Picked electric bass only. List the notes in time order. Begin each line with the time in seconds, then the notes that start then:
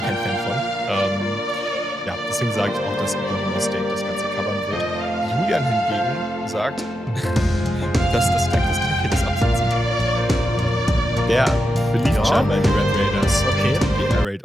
7.36 F1
7.65 F1
7.95 F1
8.24 F1
8.54 F1
8.83 F1
9.12 F1
9.41 A#1
9.99 A#1
10.29 A#1
10.57 A#1
10.88 A#1
11.17 A#1
11.47 A#1
11.75 A#1
12.05 G1
12.35 G1
12.64 G1
12.93 G1
13.22 G1
13.51 G1
13.81 G1
14.10 A#1